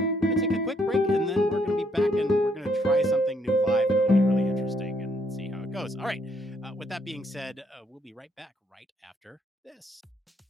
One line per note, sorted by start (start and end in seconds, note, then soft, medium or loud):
0.22 0.35 E4 medium
0.36 0.49 E4 medium
0.50 0.64 E4 medium
0.79 0.93 G4 soft
0.94 1.07 G4 medium
1.09 1.22 G4 medium
1.36 1.50 G#4 medium
1.51 1.66 G#4 medium
1.67 1.82 G#4 medium
1.97 2.11 G#4 medium
2.13 2.28 G#4 medium
2.29 2.48 G#4 medium
2.65 2.84 C5 medium
2.85 3.03 C5 medium
3.04 3.26 C5 medium
3.48 3.66 C5 soft
3.67 3.88 C5 medium
3.90 4.08 C5 medium
4.08 7.47 C3 soft
4.08 7.48 G3 soft
4.08 7.48 E4 soft
4.08 7.48 G4 soft
4.08 7.48 C5 soft